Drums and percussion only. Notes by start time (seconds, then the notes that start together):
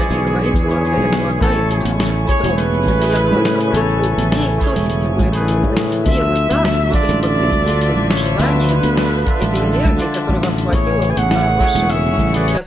0.12 cabasa
0.26 cabasa
0.41 high conga
0.54 kick, cabasa
0.71 cabasa
0.84 cabasa
0.99 low conga
1.12 snare, high conga, cabasa
1.29 cabasa
1.41 kick, closed hi-hat, high conga, cabasa
1.57 cabasa
1.71 closed hi-hat, cabasa
1.85 closed hi-hat, high conga, cabasa
2.00 snare, closed hi-hat, cabasa
2.16 cabasa
2.29 kick, closed hi-hat, cabasa
2.44 closed hi-hat, low conga, cabasa
2.58 closed hi-hat, cabasa
2.73 high conga, cabasa
2.86 kick, low conga, cabasa
3.02 closed hi-hat, cabasa
3.16 closed hi-hat, cabasa
3.32 low conga, cabasa
3.45 snare, closed hi-hat, cabasa
3.61 closed hi-hat, cabasa
3.74 closed hi-hat, high conga, cabasa
3.90 cabasa
4.04 closed hi-hat, cabasa
4.18 closed hi-hat, high conga, cabasa
4.32 snare, closed hi-hat, cabasa
4.48 cabasa
4.61 kick, closed hi-hat, cabasa
4.76 closed hi-hat, low conga, cabasa
4.90 closed hi-hat, cabasa
5.05 cabasa
5.19 kick, low conga, cabasa
5.33 closed hi-hat, cabasa
5.48 closed hi-hat, cabasa
5.63 kick, low conga, cabasa
5.77 snare, closed hi-hat, cabasa
5.92 closed hi-hat, cabasa
6.06 kick, closed hi-hat, high conga, cabasa
6.22 cabasa
6.36 closed hi-hat, cabasa
6.51 closed hi-hat, high conga, cabasa
6.65 snare, closed hi-hat, cabasa
6.80 cabasa
6.94 kick, closed hi-hat, cabasa
7.09 closed hi-hat, low conga, cabasa
7.23 closed hi-hat, cabasa
7.38 high conga, cabasa
7.51 kick, low conga, cabasa
7.68 closed hi-hat, cabasa
7.81 closed hi-hat, cabasa
7.97 low conga, cabasa
8.11 snare, closed hi-hat, cabasa
8.26 closed hi-hat, cabasa
8.40 closed hi-hat, high conga, cabasa
8.55 cabasa
8.69 closed hi-hat, cabasa
8.83 closed hi-hat, high conga, cabasa
8.97 snare, closed hi-hat, cabasa
9.13 cabasa
9.27 kick, closed hi-hat, cabasa
9.42 closed hi-hat, low conga, cabasa
9.55 closed hi-hat, cabasa
9.71 cabasa
9.85 kick, low conga, cabasa
10.00 closed hi-hat, cabasa
10.14 closed hi-hat, cabasa
10.29 kick, low conga, cabasa
10.43 snare, closed hi-hat, cabasa
10.58 closed hi-hat, cabasa
10.72 kick, closed hi-hat, high conga, cabasa
10.89 cabasa
11.02 closed hi-hat, cabasa
11.17 closed hi-hat, high conga, cabasa
11.31 snare, closed hi-hat, cabasa
11.47 cabasa
11.60 kick, closed hi-hat, cabasa
11.75 closed hi-hat, low conga, cabasa
11.90 closed hi-hat, cabasa
12.05 high conga, cabasa
12.19 kick, low conga, cabasa
12.34 closed hi-hat, cabasa
12.48 closed hi-hat, cabasa